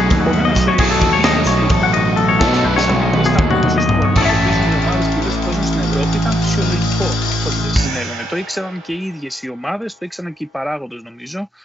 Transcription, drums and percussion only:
0.10 kick, snare, ride
0.33 ride
0.56 kick, ride
0.78 kick, crash
1.01 kick, ride
1.24 snare, ride
1.47 ride
1.69 kick, snare, ride
1.94 ride
2.17 ride
2.41 kick, snare
2.53 snare
2.78 snare
2.90 high tom
3.13 mid tom
3.26 mid tom
3.39 kick
3.50 mid tom
3.63 mid tom
3.89 floor tom
4.02 floor tom
4.16 kick, crash
4.42 crash
4.52 ride
4.62 crash
4.72 ride
4.82 crash
4.92 ride
5.02 crash
5.12 ride
5.22 crash
5.32 ride
5.42 crash
5.52 ride
5.63 crash
5.73 ride
5.83 crash
5.93 ride
6.03 crash
6.13 ride
6.22 crash
6.32 ride
6.42 crash
6.51 ride
6.61 crash
6.72 ride
6.82 crash
6.92 ride
7.02 crash
7.12 ride
7.22 crash
7.31 ride
7.42 crash
7.52 ride
7.76 kick, crash

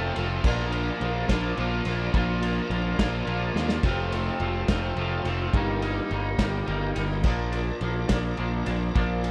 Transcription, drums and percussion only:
0.16 ride
0.44 kick, crash
0.72 ride
1.01 ride
1.29 kick, snare, ride
1.57 ride
1.85 ride
2.14 kick, ride
2.42 ride
2.71 ride
2.99 kick, snare, ride
3.27 ride
3.56 snare
3.69 snare
3.83 kick, crash, ride
4.12 ride
4.40 ride
4.68 kick, snare, ride
4.96 ride
5.25 ride
5.54 kick, ride
5.82 ride
6.11 ride
6.39 kick, snare, ride
6.67 ride
6.96 ride
7.23 kick, crash
7.52 ride
7.81 ride
8.09 kick, snare, ride
8.37 ride
8.66 ride
8.95 kick, ride
9.24 ride

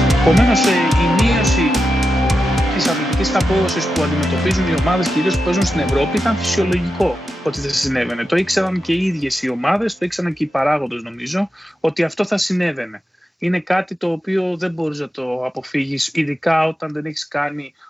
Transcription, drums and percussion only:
0.10 kick, ride
0.37 kick, ride
0.64 snare, ride, tambourine
0.91 kick, ride
1.19 kick, ride
1.47 kick, ride
1.74 snare, ride, tambourine
2.03 ride
2.30 kick, ride
2.58 kick, ride
2.85 snare, ride, tambourine
3.13 kick, ride
3.41 kick, ride
3.69 ride
3.96 snare, ride
4.23 ride
4.38 snare
4.51 kick, ride
4.78 kick, ride
5.06 snare, ride
5.34 kick, ride
5.62 kick, ride
5.89 kick, ride
6.17 snare, ride
6.45 ride
6.72 kick, ride
7.00 kick, ride
7.28 snare, ride
7.55 kick, ride
7.83 kick, ride
8.10 ride
8.38 ride
8.66 ride
8.93 kick, ride
9.21 kick, ride
9.49 ride
9.76 kick, ride
10.04 kick, ride
10.31 kick, ride
10.59 ride
10.86 ride
11.14 kick, ride
11.42 kick, ride
11.69 snare, ride
11.98 snare, ride
12.12 snare

